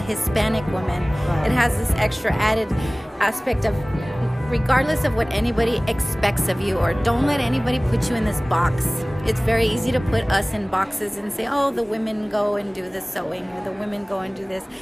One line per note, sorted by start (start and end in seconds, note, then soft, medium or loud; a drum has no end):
0.00 0.14 B4 loud
0.06 0.26 G3 soft
0.06 0.26 B3 medium
0.06 0.28 C4 soft
0.06 0.27 E4 medium
0.06 0.26 G4 medium
0.06 0.27 C5 medium
0.06 open hi-hat medium
0.13 0.27 A4 loud
0.25 0.44 G1 loud
0.25 0.48 G3 medium
0.25 0.48 B3 medium
0.25 0.48 D4 medium
0.25 0.39 G4 loud
0.25 0.47 G4 loud
0.25 0.48 G4 medium
0.25 0.46 B4 medium
0.25 kick loud
0.25 closed hi-hat medium
0.39 0.56 A4 loud
0.47 0.73 G1 loud
0.47 0.68 C4 medium
0.47 0.68 D4 soft
0.47 0.69 G4 medium
0.47 0.68 A4 medium
0.47 0.68 B4 medium
0.47 closed hi-hat medium
0.54 0.66 B4 loud
0.67 0.88 G3 medium
0.67 1.07 D4 medium
0.67 0.89 D4 medium
0.67 0.73 G4 loud
0.67 0.89 G4 medium
0.67 1.07 B4 loud
0.67 snare loud
0.67 clap loud
0.67 closed hi-hat medium
0.71 0.87 B4 medium
0.79 0.97 B4 loud
0.87 1.46 G1 loud
0.87 1.07 D4 soft
0.87 1.08 G4 medium
0.87 1.08 B4 medium
0.87 kick loud
0.87 closed hi-hat medium
0.95 1.10 A4 loud
1.07 1.29 G3 medium
1.07 1.29 B3 medium
1.07 1.29 D4 medium
1.07 1.29 G4 loud
1.07 1.29 G4 medium
1.07 1.24 B4 loud
1.07 1.28 B4 loud
1.07 kick medium
1.07 closed hi-hat medium
1.22 1.36 C5 loud
1.28 1.50 B3 medium
1.28 1.49 G4 medium
1.28 1.50 G4 medium
1.28 1.49 B4 medium
1.28 kick medium
1.28 closed hi-hat medium
1.32 1.49 D4 medium
1.32 1.48 D5 loud
1.48 1.67 D2 medium
1.48 1.69 G3 medium
1.48 1.70 D4 medium
1.48 1.71 G4 medium
1.48 1.70 A4 medium
1.48 1.68 B4 medium
1.48 1.65 E5 loud
1.48 snare loud
1.48 clap loud
1.48 closed hi-hat medium
1.63 1.76 D5 loud
1.69 1.87 F#1 loud
1.69 1.90 B3 medium
1.69 1.89 D4 soft
1.69 1.89 G4 medium
1.69 1.90 G4 medium
1.69 1.90 B4 medium
1.69 kick medium
1.69 open hi-hat medium
1.77 1.91 F#5 loud
1.89 2.04 E1 loud
1.89 2.04 E3 loud
1.89 2.04 G3 loud
1.89 2.04 B3 loud
1.89 2.04 E4 loud
1.89 2.04 G4 loud
1.89 2.04 G4 medium
1.89 2.05 B4 loud
1.89 2.06 E5 loud
1.89 kick loud
1.89 snare loud
1.89 crash medium
2.04 2.19 C5 loud
2.17 2.33 B4 loud
2.30 2.45 E1 loud
2.30 2.45 G3 loud
2.30 2.45 E4 loud
2.30 2.46 E4 loud
2.30 2.46 G4 loud
2.30 2.45 B4 loud
2.30 2.47 E5 loud
2.30 kick loud
2.30 snare loud
2.34 2.47 B4 loud
2.46 2.60 D5 loud
2.58 2.72 B4 loud
2.71 2.86 D2 loud
2.71 2.85 D3 loud
2.71 2.86 G3 loud
2.71 2.86 D4 loud
2.71 2.86 G4 loud
2.71 2.85 A4 loud
2.71 2.86 A4 loud
2.71 kick loud
2.71 snare loud
2.71 crash medium
2.85 3.01 G4 loud
3.00 3.07 F#4 medium
3.07 3.13 A4 medium
3.12 3.32 G4 loud
3.33 3.42 F#4 loud
3.52 4.11 G1 loud
3.52 3.73 G3 medium
3.52 3.74 B3 medium
3.52 3.74 D4 medium
3.52 3.74 G4 loud
3.52 3.82 G4 medium
3.52 3.74 G4 medium
3.52 3.72 B4 medium
3.52 kick loud
3.52 closed hi-hat medium
3.73 3.94 C4 medium
3.73 3.94 D4 soft
3.73 3.94 G4 soft
3.73 3.94 A4 medium
3.73 3.94 B4 soft
3.73 kick medium
3.73 closed hi-hat medium
3.83 4.12 A4 loud
3.93 4.15 G3 medium
3.93 4.15 D4 medium
3.93 4.33 D4 medium
3.93 4.15 G4 medium
3.93 4.33 B4 medium
3.93 4.14 B4 medium
3.93 snare loud
3.93 closed hi-hat medium
4.14 4.32 B1 medium
4.14 4.38 G4 medium
4.14 4.35 G4 soft
4.14 4.35 B4 soft
4.14 closed hi-hat medium
4.18 4.35 D4 soft
4.34 4.53 D2 medium
4.34 4.55 G3 medium
4.34 4.55 B3 medium
4.34 4.56 D4 medium
4.34 4.55 G4 medium
4.34 4.68 B4 loud
4.34 4.53 B4 medium
4.34 closed hi-hat medium
4.55 4.73 B1 medium
4.55 4.76 B3 medium
4.55 4.75 D4 soft
4.55 4.75 G4 medium
4.55 4.76 G4 medium
4.55 4.76 B4 soft
4.55 kick medium
4.55 closed hi-hat medium
4.69 4.78 C5 medium
4.75 4.94 A1 medium
4.75 4.96 G3 medium
4.75 4.97 D4 medium
4.75 4.96 G4 medium
4.75 4.96 A4 medium
4.75 5.17 B4 loud
4.75 4.94 B4 medium
4.75 snare loud
4.75 closed hi-hat medium
4.95 5.15 G1 medium
4.95 5.17 B3 medium
4.95 5.17 D4 soft
4.95 5.15 G4 medium
4.95 5.17 G4 medium
4.95 5.16 B4 medium
4.95 kick medium
4.95 closed hi-hat medium
5.16 5.78 C2 loud
5.16 5.37 C3 medium
5.16 5.38 E3 medium
5.16 5.37 G3 medium
5.16 5.37 C4 medium
5.16 5.35 E4 medium
5.16 5.37 G4 medium
5.16 5.55 G4 medium
5.16 5.34 C5 medium
5.16 closed hi-hat medium
5.35 5.56 G3 soft
5.35 5.56 C4 soft
5.35 5.58 C4 medium
5.35 5.57 E4 soft
5.35 5.58 A4 medium
5.35 5.57 C5 soft
5.35 kick medium
5.35 closed hi-hat medium
5.57 5.78 C3 medium
5.57 5.78 E3 medium
5.57 5.78 G3 medium
5.57 5.77 C4 medium
5.57 5.77 E4 medium
5.57 5.97 E4 medium
5.57 5.81 G4 medium
5.57 5.96 B4 medium
5.57 5.75 C5 medium
5.57 snare loud
5.57 closed hi-hat medium
5.77 5.96 E2 medium
5.77 5.96 G3 soft
5.77 5.97 C4 soft
5.77 5.98 E4 soft
5.77 6.41 E4 loud
5.77 5.98 C5 soft
5.77 kick loud
5.77 closed hi-hat medium
5.97 6.16 G1 medium
5.97 6.18 G3 medium
5.97 6.18 C4 medium
5.97 6.19 C4 medium
5.97 6.17 E4 medium
5.97 6.18 G4 medium
5.97 6.16 C5 medium
5.97 kick medium
5.97 closed hi-hat medium
6.18 6.54 E1 medium
6.18 6.39 G3 soft
6.18 6.40 B3 medium
6.18 6.39 C4 soft
6.18 6.39 E4 soft
6.18 6.40 G4 medium
6.18 6.39 C5 medium
6.18 kick medium
6.18 closed hi-hat medium
6.39 6.60 C3 medium
6.39 6.60 E3 medium
6.39 6.60 G3 medium
6.39 6.60 C4 medium
6.39 6.61 C4 medium
6.39 6.59 E4 medium
6.39 6.60 G4 medium
6.39 6.60 A4 medium
6.39 6.58 C5 medium
6.39 snare loud
6.39 closed hi-hat medium
6.59 6.77 F#1 medium
6.59 6.78 G3 soft
6.59 6.81 B3 medium
6.59 6.80 C4 soft
6.59 6.80 E4 soft
6.59 7.13 F#4 loud
6.59 6.80 G4 medium
6.59 6.80 C5 medium
6.59 closed hi-hat medium
6.79 7.39 G1 loud
6.79 7.00 G3 medium
6.79 7.02 B3 medium
6.79 7.01 D4 medium
6.79 7.01 G4 loud
6.79 7.00 G4 medium
6.79 6.99 B4 medium
6.79 kick loud
6.79 closed hi-hat medium
7.00 7.22 C4 medium
7.00 7.20 D4 soft
7.00 7.21 G4 soft
7.00 7.22 A4 medium
7.00 7.21 B4 medium
7.00 kick medium
7.00 closed hi-hat medium
7.12 7.45 G4 loud
7.20 7.42 G3 medium
7.20 7.42 D4 medium
7.20 7.61 D4 medium
7.20 7.41 G4 medium
7.20 7.60 B4 medium
7.20 7.40 B4 medium
7.20 snare loud
7.20 clap loud
7.20 closed hi-hat medium
7.41 7.59 B1 medium
7.41 7.61 D4 soft
7.41 7.62 G4 medium
7.41 7.65 A4 medium
7.41 7.62 B4 medium
7.41 closed hi-hat medium
7.61 7.80 D2 medium
7.61 7.82 G3 medium
7.61 7.83 B3 medium
7.61 7.83 D4 medium
7.61 7.82 G4 medium
7.61 7.83 G4 medium
7.61 7.86 G4 medium
7.61 7.80 B4 medium
7.61 closed hi-hat medium
7.81 8.00 B1 medium
7.81 8.04 B3 medium
7.81 8.02 D4 soft
7.81 8.03 G4 soft
7.81 8.03 G4 medium
7.81 8.02 B4 soft
7.81 8.27 B4 loud
7.81 kick medium
7.81 closed hi-hat medium
8.02 8.25 A1 medium
8.02 8.23 G3 medium
8.02 8.24 D4 medium
8.02 8.23 G4 medium
8.02 8.23 A4 medium
8.02 8.21 B4 medium
8.02 snare loud
8.02 clap medium
8.02 closed hi-hat medium
8.22 8.41 G1 medium
8.22 8.44 B3 medium
8.22 8.43 D4 soft
8.22 8.43 G4 medium
8.22 8.43 G4 soft
8.22 8.45 A4 loud
8.22 8.43 B4 medium
8.22 kick medium
8.22 closed hi-hat medium
8.42 9.02 E1 loud
8.42 8.63 E3 medium
8.42 8.64 G3 medium
8.42 8.65 B3 medium
8.42 8.64 E4 medium
8.42 8.64 G4 medium
8.42 9.63 G4 medium
8.42 8.63 B4 medium
8.42 closed hi-hat medium
8.64 8.85 C4 medium
8.64 8.84 E4 soft
8.64 8.84 G4 soft
8.64 8.85 A4 medium
8.64 8.84 B4 soft
8.64 kick loud
8.64 closed hi-hat medium
8.84 9.05 E3 medium
8.84 9.05 G3 medium
8.84 9.05 E4 medium
8.84 9.24 E4 medium
8.84 9.04 G4 medium
8.84 9.23 B4 medium
8.84 9.03 B4 medium
8.84 snare loud
8.84 clap loud
8.84 closed hi-hat medium
9.04 9.26 G1 medium
9.04 9.25 E4 soft
9.04 9.25 G4 medium
9.04 9.25 B4 medium
9.04 closed hi-hat medium
9.25 9.43 B1 medium
9.25 9.46 G3 medium
9.25 9.46 B3 medium
9.25 9.46 E4 medium
9.25 9.46 G4 medium
9.25 9.45 B4 medium
9.25 kick medium
9.25 clap medium
9.25 closed hi-hat medium
9.46 9.81 A1 medium
9.46 9.67 B3 medium
9.46 9.66 E4 medium
9.46 9.67 G4 medium
9.46 9.66 G4 medium
9.46 9.66 B4 medium
9.46 kick medium
9.46 closed hi-hat medium
9.66 9.87 E3 medium
9.66 9.87 G3 medium
9.66 9.87 E4 medium
9.66 9.88 E4 medium
9.66 9.87 G4 loud
9.66 9.87 A4 medium
9.66 9.86 B4 medium
9.66 snare medium
9.66 clap medium
9.87 10.05 F#1 medium
9.87 10.07 B3 medium
9.87 10.07 E4 medium
9.87 10.08 G4 medium
9.87 10.07 G4 medium
9.87 10.07 B4 medium
9.87 snare medium
9.98 snare medium
10.06 10.19 G1 loud
10.06 10.19 G3 medium
10.06 10.19 B3 medium
10.06 10.20 D4 medium
10.06 10.20 G4 medium
10.06 10.21 B4 medium
10.06 kick loud
10.06 snare medium
10.06 clap medium
10.27 10.47 G1 medium
10.27 10.44 G3 medium
10.27 10.47 B3 medium
10.27 10.44 D4 medium
10.27 10.45 G4 medium
10.27 10.45 B4 medium
10.27 kick loud
10.27 clap medium
10.27 crash medium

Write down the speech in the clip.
Hispanic woman, uh-huh. it has this extra added aspect of regardless of what anybody expects of you or don't let anybody put you in this box it's very easy to put us in boxes and say, oh, the women go and do the sewing or the women go and do this.